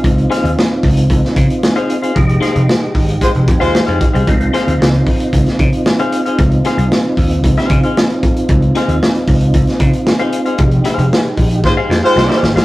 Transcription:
<<
  \new Staff \with { instrumentName = "Clean electric guitar" } { \time 4/4 \key des \lydian \tempo 4 = 114 r8 <ees' aes' c'' f''>16 r2 r8 <ees' aes' c'' f''>16 r16 <ees' aes' c'' f''>16 | r8 <ees' aes' c'' f''>16 r2 <ees' aes' c'' f''>16 r16 <ees' aes' c'' f''>16 r16 <ees' aes' c'' f''>16 | r8 <ees' aes' c'' f''>16 r2 r8 <ees' aes' c'' f''>16 r16 <ees' aes' c'' f''>16 | r8 <ees' aes' c'' f''>16 r4. <ees' aes' c'' f''>8 <ees' aes' c'' f''>16 r4 |
r8 <ees' aes' c'' f''>16 r2 r8 <ees' aes' c'' f''>16 r16 <ees' aes' c'' f''>16 | r8 <ees' aes' c'' f''>8 r4 r16 <ees' aes' c'' f''>16 r16 <ees' aes' c'' f''>16 r16 <ees' aes' c'' f''>8 <ees' aes' c'' f''>16 | }
  \new Staff \with { instrumentName = "Tonewheel organ" } { \time 4/4 \key des \lydian << { <c' f'>1 | <aes g'>1 | <c' f'>1~ | <c' f'>1~ |
<c' f'>1 | <aes g'>1 | } \\ { ees'1 | ees'1 | ees'1~ | ees'1~ |
ees'1~ | ees'1 | } >> }
  \new Staff \with { instrumentName = "Horn section" } { \time 4/4 \key des \lydian r1 | r2 <aes c' f' c''>16 r8 <aes c' f' c''>8. r8 | r1 | r1 |
r1 | r2 <aes c' f' c''>16 r8 <aes c' f' c''>8. r8 | }
  \new Staff \with { instrumentName = "Slap bass" } { \clef bass \time 4/4 \key des \lydian des,8 r16 ees,16 r8 des,8 des,16 r16 des16 r4 r16 | f,,8 r16 f,,16 r8 aes,,8 r16 f,,16 f,16 ees,16 r16 f,16 r16 c,16 | des,8 r16 ees,16 des,8 r8 des,16 r16 des16 r4 r16 | des,8 r16 c,16 r8 ees,8 des,16 r16 des16 r4 r16 |
des,8 r16 ees,16 r8 des,8 des,16 r16 des16 r4 r16 | f,,8 r16 f,,16 r8 bes,,8 aes,,16 r16 f,16 r16 c,16 r16 aes,,16 a,,16 | }
  \new DrumStaff \with { instrumentName = "Drums" } \drummode { \time 4/4 <hh bd>16 hh16 <hh sn>16 hh16 sn8 <hho bd>16 hh16 <hh bd>16 sn16 <hh bd>16 hh16 sn16 hh16 hh16 hh16 | <hh bd>16 hh16 <hh sn>16 hh16 sn8 <hho bd>16 hh16 <hh bd>16 hh16 <hh bd>16 hh16 sn16 hh16 <hh bd>16 hh16 | <hh bd>16 hh16 <hh sn>16 hh16 sn16 hh16 <hho bd>16 hh16 <hh bd>16 <hh sn>16 <hh bd>16 hh16 sn16 hh16 hh16 hh16 | <hh bd>16 hh16 <hh sn>16 hh16 sn8 <hho bd>16 hh16 <hh bd>16 <hh sn>16 <hh bd>16 hh16 sn16 hh16 <hh bd>16 hh16 |
<hh bd>16 hh16 <hh sn>16 hh16 sn16 hh16 <hho bd>16 hh16 <hh bd>16 <hh sn>16 <hh bd>16 hh16 sn16 hh16 hh16 hh16 | <hh bd>16 hh16 <hh sn>16 hh16 sn8 <hho bd>16 hh16 <bd sn>8 sn8 sn16 sn16 sn16 sn16 | }
>>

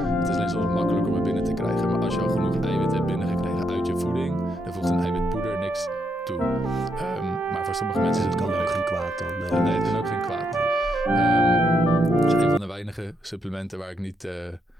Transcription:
<<
  \new Staff \with { instrumentName = "Cornet" } { \time 3/4 \key f \major \tempo 4 = 115 f''4 c''4 r4 | g'4 c''8 a'8 a'8. g'16 | f'2 r4 | f''8 r2 r8 |
e''8 r2 r8 | f''8 r2 r8 | f''8 r2 r8 | f''4 e''8 d''8 d''4 | }
  \new Staff \with { instrumentName = "Flugelhorn" } { \time 3/4 \key f \major f'4 f'4 f'4 | d'4 c'4 d'4 | c'4 c'8 d'8 e'8 f'8 | a'4 d''4 c''4 |
bes'8 g'8 a'8 g'4. | a'4 d''4 c''4 | a'4 g'8 f'8 d''8. c''16 | g''4. r8 f''4 | }
  \new Staff \with { instrumentName = "French horn" } { \time 3/4 \key f \major c'8 c'8 a8 d'8 c'4 | bes4 a4 bes4 | a2~ a8 r8 | c'8 r2 r8 |
c'8 r2 r8 | c'8 r2 r8 | c'8 r2 r8 | d'4 e'4 f'4 | }
  \new Staff \with { instrumentName = "Euphonium" } { \clef bass \time 3/4 \key f \major f4 f4 a4 | f4 f4 e4 | f2~ f8 r8 | f8 r2 r8 |
bes8 r2 r8 | a8 r2 r8 | f8 r2 r8 | g8 f8 e4 d8 d8 | }
  \new Staff \with { instrumentName = "Tuba" } { \clef bass \time 3/4 \key f \major a,,2. | bes,,4 c,2 | f,2~ f,8 r8 | f,4 r2 |
c,4 r2 | f,,4 r2 | a,,4 r2 | bes,,2. | }
>>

